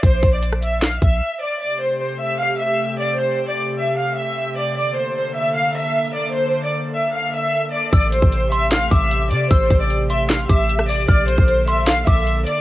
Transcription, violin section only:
X:1
M:4/4
L:1/16
Q:1/4=152
K:Aphr
V:1 name="Violin section"
c3 d z2 e2 f2 e4 d2 | d2 c2 c2 e2 f2 e4 d2 | c3 d z2 e2 f2 e4 d2 | d2 c2 c2 e2 f2 e4 d2 |
c3 d z2 e2 f2 e4 d2 | d2 c2 c2 e2 f2 e4 d2 | c3 d z2 e2 f2 e4 d2 | d2 c2 c2 e2 f2 e4 d2 |]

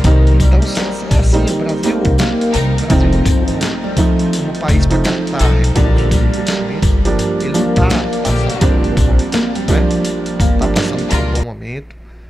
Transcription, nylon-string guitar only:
X:1
M:4/4
L:1/16
Q:"Swing 16ths" 1/4=84
K:Gm
V:1 name="Nylon-string guitar"
E,2 G,8 B,2 B,2 z2 | C4 A, G, F,2 z2 A, z4 z | D,2 G,8 B,2 B,2 z2 | C4 B, G, F,2 z2 B, z4 z |]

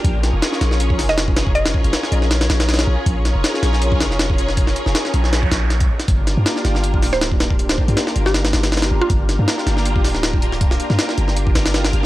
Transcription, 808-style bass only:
X:1
M:4/4
L:1/16
Q:"Swing 16ths" 1/4=159
K:Gphr
V:1 name="808-style bass" clef=bass
B,,,3 F,,, z2 B,,,4 F,,,6- | F,,,2 z F,,, z2 B,,,4 B,,,4 B,,, z | B,,,3 F,,, z2 B,,,4 F,,,6- | F,,,2 z F,,, z2 B,,,4 B,,,3 _D,, z2 |
G,,,3 G,, z2 G,,,4 D,,,6- | D,,,2 z G,, z2 G,,,4 G,,,4 G,,, z | G,,,3 G,, z2 G,,,4 D,,,6- | D,,,2 z G,, z2 G,,,4 G,,,4 G,,, z |]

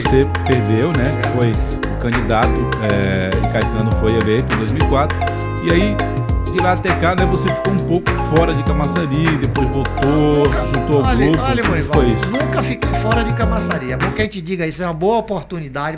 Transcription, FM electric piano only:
X:1
M:4/4
L:1/16
Q:"Swing 16ths" 1/4=101
K:Fm
V:1 name="FM electric piano"
[CEFA] z2 [CEFA]3 [CEFA]2 [CEFA] z2 [CEFA] z2 [CEFA] z | [B,C=EG] z2 [B,CEG]3 [B,DFA]2 [B,DFA] z2 [B,DFA] z2 [B,DFA] z | [CEFA] z2 [CEFA]3 [CEFA]2 [CEFA] z2 [CEFA] z2 [CEFA] z | [B,C=EG] z2 [B,CEG]3 [B,DFA]2 [B,DFA] z2 [B,DFA] z2 [B,DFA] z |
[CEFA] z2 [CEFA]3 [CEFA]2 [CEFA] z2 [CEFA] z2 [CEFA] z | [B,C=EG] z2 [B,CEG]3 [B,DFA]2 [B,DFA] z2 [B,DFA] z2 [B,DFA] z |]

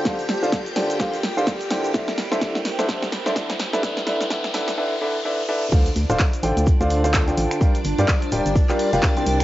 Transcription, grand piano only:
X:1
M:4/4
L:1/16
Q:"Swing 16ths" 1/4=127
K:Gdor
V:1 name="Grand piano"
[D,FAcdf] z2 [D,FAcdf] z2 [D,FAcdg]2 [D,FAcdf] z2 [D,FAcdf] z2 [D,EAcdg]2 | [D,EAcde] z2 [D,EAcde] [D,EAc] z2 [D,EAcde] [D,EAce] z2 [D,EAcde] [D,Ecd] z2 [D,EA=Bde] | [D,EAde] z [D,EA=Bde] z [D,EABde] z [D,EABde] z [D,EABde] z [D,EABde] z [D,EABde] z [D,EABde] z | [D,FAcdf] z2 [D,FAcdf] z2 [D,FAcdg]2 z [D,FAcdf]2 [D,FAcdf]2 [D,FAcdg]3 |
[G,FGBdf] z2 [G,FGBdf] z2 [G,FGBdg]2 z [G,FGBdf]2 [G,FGBdf]2 [C,EGBcg]3 |]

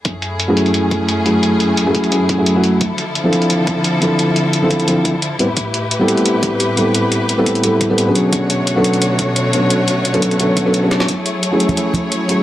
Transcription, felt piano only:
X:1
M:4/4
L:1/16
Q:1/4=174
K:F#m
V:1 name="Felt piano"
z4 z [F,A,CEG]8- [F,A,CEG] [F,A,CEG]2- | [F,A,CEG]4- [F,A,CEG] [F,A,CEG]3 [F,A,CEG]3 [F,A,CEG]2 [F,A,CEF]3 | z4 z [=F,=CDEA]8- [F,CDEA] [F,CDEA]2- | [=F,=CDEA]4- [F,CDEA] [F,CDEA]3 [F,CDEA]3 z3 [=G,B,CEB] z |
z4 z [=G,B,=CEA]8- [G,B,CEA] [G,B,CEA]2- | [=G,B,=CEA]4- [G,B,CEA] [G,B,CEA]3 [G,B,CEA]3 [G,B,CEA]2 [F,B,^CD^G]3- | [F,B,CDG]4- [F,B,CDG] [F,B,CDA]8- [F,B,CDA] [F,B,CDA]2- | [F,B,CDA]4- [F,B,CDA] [F,B,CDA]3 [F,B,CDA]3 [F,B,CDA]2 [F,B,CDG]3 |
z4 z [F,A,CEG]8- [F,A,CEG] [F,A,CEG]2 |]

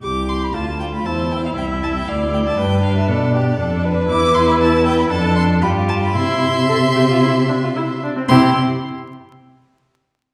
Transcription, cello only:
X:1
M:4/4
L:1/8
Q:1/4=117
K:C
V:1 name="Cello" clef=bass
C,,2 D,,2 E,,2 C,,2 | D,,2 G,,2 B,,2 F,,2 | E,,4 F,,2 G,,2 | C,6- C, z |
C, z6 z |]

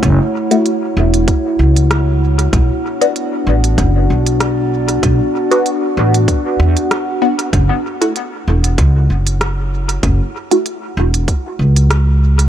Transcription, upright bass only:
X:1
M:4/4
L:1/8
Q:"Swing 16ths" 1/4=96
K:F#m
V:1 name="Upright bass" clef=bass
F,,, z2 E,,, z C,,3 | B,,, z2 A,,, F,,, B,,,3 | B,,, z2 A,,, z E,, z2 | F,,, z2 E,,, C,, F,,,3 |
F,,, z2 E,,, z C,,3 |]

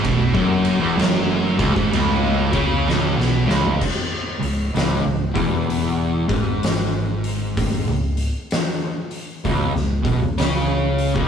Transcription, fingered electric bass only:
X:1
M:4/4
L:1/16
Q:"Swing" 1/4=64
K:C#m
V:1 name="Fingered electric bass" clef=bass
B,,, F,,,2 E,,, F,,,2 C,,, G,,, C,,,2 C,,2 C,,, B,,, C,,,2 | z2 C,,,2 C,,, C,,, E,,,4 G,,,6- | G,,, C,,,2 z4 z C,,, C,,, B,,, C,,, C,,3 C,,, |]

